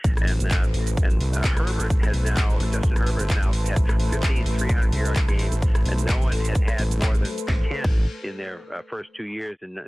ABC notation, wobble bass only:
X:1
M:4/4
L:1/16
Q:"Swing 16ths" 1/4=129
K:Am
V:1 name="Wobble bass" clef=bass
A,,,3 A,,,3 A,,,4 C,,3 A,,,2 A,,,- | A,,,2 B,,,2 A,,, A,,, A,,,2 A,,,3 G,,,2 A,,,3 | A,,,3 A,,,3 A,,,4 C,,3 A,,,2 A,,,- | A,,,2 B,,,2 A,,, A,,, A,,,2 z2 A,,,2 A,,,2 z2 |
A,,, z2 A,,,2 z8 z3 |]